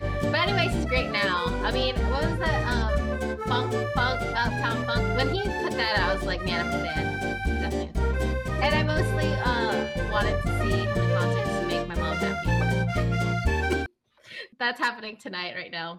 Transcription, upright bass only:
0, 0, Header, 1, 2, 480
1, 0, Start_track
1, 0, Key_signature, -2, "minor"
1, 0, Tempo, 249896
1, 1838, Time_signature, 4, 2, 24, 8
1, 26624, End_track
2, 0, Start_track
2, 0, Title_t, "Upright bass"
2, 0, Program_c, 0, 32
2, 0, Note_on_c, 0, 31, 74
2, 300, Note_off_c, 0, 31, 0
2, 409, Note_on_c, 0, 33, 64
2, 813, Note_off_c, 0, 33, 0
2, 886, Note_on_c, 0, 34, 67
2, 1291, Note_off_c, 0, 34, 0
2, 1373, Note_on_c, 0, 36, 71
2, 1774, Note_off_c, 0, 36, 0
2, 1844, Note_on_c, 0, 38, 75
2, 2610, Note_off_c, 0, 38, 0
2, 2800, Note_on_c, 0, 31, 74
2, 3567, Note_off_c, 0, 31, 0
2, 3768, Note_on_c, 0, 36, 77
2, 4148, Note_off_c, 0, 36, 0
2, 4242, Note_on_c, 0, 33, 63
2, 4648, Note_off_c, 0, 33, 0
2, 4712, Note_on_c, 0, 34, 68
2, 5122, Note_off_c, 0, 34, 0
2, 5185, Note_on_c, 0, 36, 66
2, 5598, Note_off_c, 0, 36, 0
2, 5659, Note_on_c, 0, 38, 73
2, 6434, Note_off_c, 0, 38, 0
2, 6637, Note_on_c, 0, 33, 70
2, 7405, Note_off_c, 0, 33, 0
2, 7593, Note_on_c, 0, 31, 77
2, 8363, Note_off_c, 0, 31, 0
2, 8548, Note_on_c, 0, 28, 76
2, 9320, Note_off_c, 0, 28, 0
2, 9506, Note_on_c, 0, 33, 73
2, 10279, Note_off_c, 0, 33, 0
2, 10466, Note_on_c, 0, 38, 82
2, 11240, Note_off_c, 0, 38, 0
2, 11444, Note_on_c, 0, 31, 73
2, 12211, Note_off_c, 0, 31, 0
2, 12401, Note_on_c, 0, 38, 70
2, 13169, Note_off_c, 0, 38, 0
2, 13360, Note_on_c, 0, 31, 77
2, 14129, Note_off_c, 0, 31, 0
2, 14308, Note_on_c, 0, 38, 66
2, 15082, Note_off_c, 0, 38, 0
2, 15265, Note_on_c, 0, 36, 76
2, 16040, Note_off_c, 0, 36, 0
2, 16235, Note_on_c, 0, 36, 76
2, 16646, Note_off_c, 0, 36, 0
2, 16723, Note_on_c, 0, 34, 75
2, 17131, Note_off_c, 0, 34, 0
2, 17199, Note_on_c, 0, 33, 77
2, 17968, Note_off_c, 0, 33, 0
2, 18163, Note_on_c, 0, 38, 85
2, 18930, Note_off_c, 0, 38, 0
2, 19119, Note_on_c, 0, 31, 81
2, 19504, Note_off_c, 0, 31, 0
2, 19586, Note_on_c, 0, 29, 74
2, 20001, Note_off_c, 0, 29, 0
2, 20062, Note_on_c, 0, 31, 76
2, 20478, Note_off_c, 0, 31, 0
2, 20553, Note_on_c, 0, 33, 76
2, 20965, Note_off_c, 0, 33, 0
2, 21038, Note_on_c, 0, 34, 81
2, 21807, Note_off_c, 0, 34, 0
2, 22004, Note_on_c, 0, 29, 72
2, 22770, Note_off_c, 0, 29, 0
2, 22964, Note_on_c, 0, 39, 78
2, 23730, Note_off_c, 0, 39, 0
2, 23917, Note_on_c, 0, 34, 81
2, 24686, Note_off_c, 0, 34, 0
2, 24879, Note_on_c, 0, 34, 85
2, 25647, Note_off_c, 0, 34, 0
2, 25830, Note_on_c, 0, 39, 83
2, 26601, Note_off_c, 0, 39, 0
2, 26624, End_track
0, 0, End_of_file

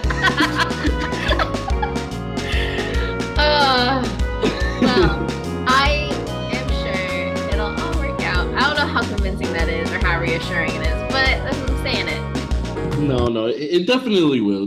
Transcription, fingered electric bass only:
0, 0, Header, 1, 2, 480
1, 0, Start_track
1, 0, Tempo, 415800
1, 40, Time_signature, 4, 2, 24, 8
1, 15324, End_track
2, 0, Start_track
2, 0, Title_t, "Fingered electric bass"
2, 0, Program_c, 0, 33
2, 44, Note_on_c, 0, 37, 114
2, 451, Note_off_c, 0, 37, 0
2, 513, Note_on_c, 0, 35, 99
2, 767, Note_off_c, 0, 35, 0
2, 812, Note_on_c, 0, 39, 95
2, 970, Note_off_c, 0, 39, 0
2, 1002, Note_on_c, 0, 39, 99
2, 1253, Note_off_c, 0, 39, 0
2, 1301, Note_on_c, 0, 34, 77
2, 1455, Note_off_c, 0, 34, 0
2, 1482, Note_on_c, 0, 32, 97
2, 1889, Note_off_c, 0, 32, 0
2, 1963, Note_on_c, 0, 37, 114
2, 2369, Note_off_c, 0, 37, 0
2, 2440, Note_on_c, 0, 34, 94
2, 2691, Note_off_c, 0, 34, 0
2, 2738, Note_on_c, 0, 29, 82
2, 2893, Note_off_c, 0, 29, 0
2, 2923, Note_on_c, 0, 30, 100
2, 3172, Note_off_c, 0, 30, 0
2, 3226, Note_on_c, 0, 32, 89
2, 3377, Note_off_c, 0, 32, 0
2, 3399, Note_on_c, 0, 34, 93
2, 3806, Note_off_c, 0, 34, 0
2, 3880, Note_on_c, 0, 35, 113
2, 4287, Note_off_c, 0, 35, 0
2, 4360, Note_on_c, 0, 37, 100
2, 4611, Note_off_c, 0, 37, 0
2, 4654, Note_on_c, 0, 34, 92
2, 4843, Note_off_c, 0, 34, 0
2, 4843, Note_on_c, 0, 32, 101
2, 5249, Note_off_c, 0, 32, 0
2, 5323, Note_on_c, 0, 34, 102
2, 5573, Note_off_c, 0, 34, 0
2, 5612, Note_on_c, 0, 35, 108
2, 5804, Note_off_c, 0, 35, 0
2, 5804, Note_on_c, 0, 37, 102
2, 6211, Note_off_c, 0, 37, 0
2, 6278, Note_on_c, 0, 41, 88
2, 6530, Note_off_c, 0, 41, 0
2, 6574, Note_on_c, 0, 39, 90
2, 6732, Note_off_c, 0, 39, 0
2, 6763, Note_on_c, 0, 37, 103
2, 7013, Note_off_c, 0, 37, 0
2, 7056, Note_on_c, 0, 34, 82
2, 7213, Note_off_c, 0, 34, 0
2, 7241, Note_on_c, 0, 35, 95
2, 7493, Note_off_c, 0, 35, 0
2, 7540, Note_on_c, 0, 37, 94
2, 7695, Note_off_c, 0, 37, 0
2, 7719, Note_on_c, 0, 39, 101
2, 8128, Note_off_c, 0, 39, 0
2, 8204, Note_on_c, 0, 41, 115
2, 8612, Note_off_c, 0, 41, 0
2, 8682, Note_on_c, 0, 39, 103
2, 8934, Note_off_c, 0, 39, 0
2, 8983, Note_on_c, 0, 32, 85
2, 9138, Note_off_c, 0, 32, 0
2, 9162, Note_on_c, 0, 35, 101
2, 9415, Note_off_c, 0, 35, 0
2, 9461, Note_on_c, 0, 37, 109
2, 9617, Note_off_c, 0, 37, 0
2, 9638, Note_on_c, 0, 39, 108
2, 10049, Note_off_c, 0, 39, 0
2, 10126, Note_on_c, 0, 41, 97
2, 10377, Note_off_c, 0, 41, 0
2, 10419, Note_on_c, 0, 42, 94
2, 10576, Note_off_c, 0, 42, 0
2, 10598, Note_on_c, 0, 39, 96
2, 10897, Note_off_c, 0, 39, 0
2, 10897, Note_on_c, 0, 42, 90
2, 11055, Note_off_c, 0, 42, 0
2, 11079, Note_on_c, 0, 42, 99
2, 11490, Note_off_c, 0, 42, 0
2, 11559, Note_on_c, 0, 37, 114
2, 11970, Note_off_c, 0, 37, 0
2, 12038, Note_on_c, 0, 34, 104
2, 12293, Note_off_c, 0, 34, 0
2, 12336, Note_on_c, 0, 35, 98
2, 12495, Note_off_c, 0, 35, 0
2, 12523, Note_on_c, 0, 32, 97
2, 12775, Note_off_c, 0, 32, 0
2, 12816, Note_on_c, 0, 29, 89
2, 12975, Note_off_c, 0, 29, 0
2, 13002, Note_on_c, 0, 30, 95
2, 13255, Note_off_c, 0, 30, 0
2, 13295, Note_on_c, 0, 29, 112
2, 13454, Note_off_c, 0, 29, 0
2, 13478, Note_on_c, 0, 30, 110
2, 13889, Note_off_c, 0, 30, 0
2, 13970, Note_on_c, 0, 37, 99
2, 14375, Note_off_c, 0, 37, 0
2, 14440, Note_on_c, 0, 34, 99
2, 14693, Note_off_c, 0, 34, 0
2, 14739, Note_on_c, 0, 30, 83
2, 14895, Note_off_c, 0, 30, 0
2, 14925, Note_on_c, 0, 35, 103
2, 15176, Note_off_c, 0, 35, 0
2, 15212, Note_on_c, 0, 37, 107
2, 15324, Note_off_c, 0, 37, 0
2, 15324, End_track
0, 0, End_of_file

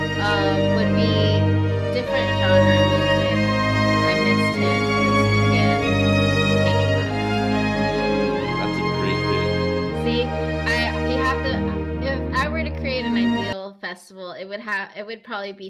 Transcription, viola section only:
0, 0, Header, 1, 2, 480
1, 0, Start_track
1, 0, Key_signature, -4, "major"
1, 0, Tempo, 836820
1, 1195, Time_signature, 6, 3, 24, 8
1, 4071, Tempo, 917431
1, 5031, Tempo, 1010101
1, 6471, Tempo, 974026
1, 6951, Tempo, 877193
1, 7274, End_track
2, 0, Start_track
2, 0, Title_t, "Viola section"
2, 0, Program_c, 0, 48
2, 0, Note_on_c, 0, 63, 82
2, 0, Note_on_c, 0, 70, 81
2, 453, Note_off_c, 0, 63, 0
2, 455, Note_off_c, 0, 70, 0
2, 467, Note_on_c, 0, 70, 78
2, 469, Note_on_c, 0, 63, 82
2, 1180, Note_off_c, 0, 70, 0
2, 1181, Note_off_c, 0, 63, 0
2, 1193, Note_on_c, 0, 63, 92
2, 1193, Note_on_c, 0, 73, 92
2, 1888, Note_off_c, 0, 63, 0
2, 1888, Note_off_c, 0, 73, 0
2, 1897, Note_on_c, 0, 63, 86
2, 1898, Note_on_c, 0, 72, 84
2, 2259, Note_off_c, 0, 72, 0
2, 2260, Note_on_c, 0, 70, 86
2, 2603, Note_off_c, 0, 63, 0
2, 2615, Note_on_c, 0, 61, 96
2, 2618, Note_on_c, 0, 68, 95
2, 2620, Note_off_c, 0, 70, 0
2, 3326, Note_off_c, 0, 61, 0
2, 3327, Note_off_c, 0, 68, 0
2, 3339, Note_on_c, 0, 61, 92
2, 3339, Note_on_c, 0, 70, 86
2, 4053, Note_off_c, 0, 61, 0
2, 4066, Note_on_c, 0, 68, 91
2, 4068, Note_off_c, 0, 70, 0
2, 4069, Note_on_c, 0, 60, 86
2, 4410, Note_off_c, 0, 60, 0
2, 4417, Note_on_c, 0, 61, 81
2, 4764, Note_off_c, 0, 68, 0
2, 4775, Note_on_c, 0, 68, 81
2, 4777, Note_on_c, 0, 63, 81
2, 4779, Note_off_c, 0, 61, 0
2, 5492, Note_off_c, 0, 68, 0
2, 5507, Note_off_c, 0, 63, 0
2, 5510, Note_on_c, 0, 70, 76
2, 5513, Note_on_c, 0, 63, 79
2, 6828, Note_off_c, 0, 63, 0
2, 6846, Note_off_c, 0, 70, 0
2, 6946, Note_on_c, 0, 60, 70
2, 6947, Note_on_c, 0, 56, 68
2, 7274, Note_off_c, 0, 56, 0
2, 7274, Note_off_c, 0, 60, 0
2, 7274, End_track
0, 0, End_of_file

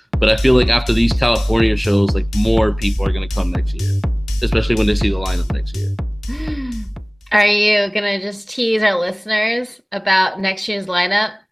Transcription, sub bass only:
0, 0, Header, 1, 2, 480
1, 0, Start_track
1, 0, Tempo, 487805
1, 133, Time_signature, 4, 2, 24, 8
1, 10018, End_track
2, 0, Start_track
2, 0, Title_t, "Sub bass"
2, 0, Program_c, 0, 38
2, 372, Note_on_c, 0, 31, 91
2, 470, Note_off_c, 0, 31, 0
2, 504, Note_on_c, 0, 31, 92
2, 674, Note_off_c, 0, 31, 0
2, 851, Note_on_c, 0, 31, 77
2, 949, Note_off_c, 0, 31, 0
2, 985, Note_on_c, 0, 31, 94
2, 1155, Note_off_c, 0, 31, 0
2, 1331, Note_on_c, 0, 31, 82
2, 1515, Note_off_c, 0, 31, 0
2, 1812, Note_on_c, 0, 43, 87
2, 1995, Note_off_c, 0, 43, 0
2, 2291, Note_on_c, 0, 31, 91
2, 2390, Note_off_c, 0, 31, 0
2, 2426, Note_on_c, 0, 31, 96
2, 2595, Note_off_c, 0, 31, 0
2, 2772, Note_on_c, 0, 31, 77
2, 2870, Note_off_c, 0, 31, 0
2, 2905, Note_on_c, 0, 31, 89
2, 3075, Note_off_c, 0, 31, 0
2, 3252, Note_on_c, 0, 31, 78
2, 3435, Note_off_c, 0, 31, 0
2, 3733, Note_on_c, 0, 43, 91
2, 3916, Note_off_c, 0, 43, 0
2, 4213, Note_on_c, 0, 31, 95
2, 4310, Note_off_c, 0, 31, 0
2, 4345, Note_on_c, 0, 31, 93
2, 4515, Note_off_c, 0, 31, 0
2, 4693, Note_on_c, 0, 31, 81
2, 4790, Note_off_c, 0, 31, 0
2, 4827, Note_on_c, 0, 31, 98
2, 4996, Note_off_c, 0, 31, 0
2, 5174, Note_on_c, 0, 31, 84
2, 5356, Note_off_c, 0, 31, 0
2, 5653, Note_on_c, 0, 43, 89
2, 5836, Note_off_c, 0, 43, 0
2, 6133, Note_on_c, 0, 31, 99
2, 6230, Note_off_c, 0, 31, 0
2, 6264, Note_on_c, 0, 31, 96
2, 6434, Note_off_c, 0, 31, 0
2, 6612, Note_on_c, 0, 31, 78
2, 6710, Note_off_c, 0, 31, 0
2, 6745, Note_on_c, 0, 31, 97
2, 6915, Note_off_c, 0, 31, 0
2, 7092, Note_on_c, 0, 31, 99
2, 7275, Note_off_c, 0, 31, 0
2, 7572, Note_on_c, 0, 31, 82
2, 7755, Note_off_c, 0, 31, 0
2, 10018, End_track
0, 0, End_of_file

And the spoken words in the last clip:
but I feel like after these California shows, like more people are gonna come next year, especially when they see the lineup next year. Are you gonna just tease our listeners about next year's lineup?